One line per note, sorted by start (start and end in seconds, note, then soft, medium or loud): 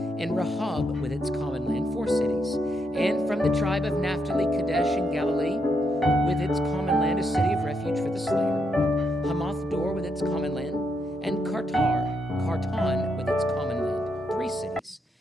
0.00 0.78 A2 soft
0.00 0.26 C#4 soft
0.00 0.26 E4 soft
0.00 0.28 A4 medium
0.29 0.71 A3 soft
0.29 0.71 C#4 soft
0.29 0.72 E4 soft
0.76 1.20 D2 soft
1.21 1.62 D4 soft
1.21 1.62 F#4 soft
1.66 2.06 A3 soft
1.66 2.06 D4 soft
1.66 2.06 F#4 soft
2.06 2.49 A3 soft
2.06 2.49 D4 soft
2.06 2.49 F#4 soft
2.06 2.96 B4 medium
2.52 2.93 D4 soft
2.52 2.94 F#4 soft
2.95 3.40 A3 soft
2.95 3.40 D4 soft
2.95 3.40 F#4 soft
2.95 3.42 C#5 medium
3.40 3.87 D2 soft
3.40 4.30 D5 medium
3.89 4.29 D4 soft
3.89 4.29 G#4 soft
4.30 4.72 B3 soft
4.30 4.72 D4 soft
4.30 4.74 E5 medium
4.34 4.73 G#4 soft
4.74 5.16 B3 soft
4.74 5.16 D4 soft
4.74 5.16 G#4 soft
4.74 6.04 F5 medium
5.19 5.58 D4 soft
5.19 5.59 G#4 soft
5.63 6.02 B3 soft
5.63 6.01 D4 soft
5.63 6.02 G#4 soft
6.02 6.46 D2 medium
6.02 6.90 F#5 medium
6.49 6.88 D4 soft
6.49 6.88 A4 soft
6.88 7.33 A3 soft
6.88 7.33 D4 soft
6.88 7.34 A4 soft
6.88 7.36 G5 medium
7.35 7.83 A2 soft
7.35 8.29 F#5 medium
7.84 8.27 C#4 soft
7.84 8.27 B4 soft
8.27 8.73 G3 soft
8.27 8.74 C#4 soft
8.27 8.76 E5 medium
8.31 8.74 B4 soft
8.73 9.23 D2 soft
8.73 11.23 D5 medium
9.23 9.68 D4 soft
9.23 9.68 A4 soft
9.70 10.17 F#3 soft
9.70 10.18 D4 soft
9.70 10.18 A4 soft
10.20 10.68 F#3 soft
10.20 10.68 D4 soft
10.20 10.69 A4 soft
10.73 11.21 D4 soft
10.73 11.21 A4 soft
11.25 11.74 F#3 soft
11.25 11.74 D4 soft
11.25 11.74 A4 soft
11.74 14.75 B1 soft
11.74 12.78 F#5 medium
12.29 13.09 F#2 soft
12.78 13.59 F#3 soft
12.78 13.28 E5 medium
13.27 14.09 A4 soft
13.27 14.79 D5 medium
13.78 14.59 F#4 soft
14.29 14.79 A4 soft
14.76 14.79 E5 medium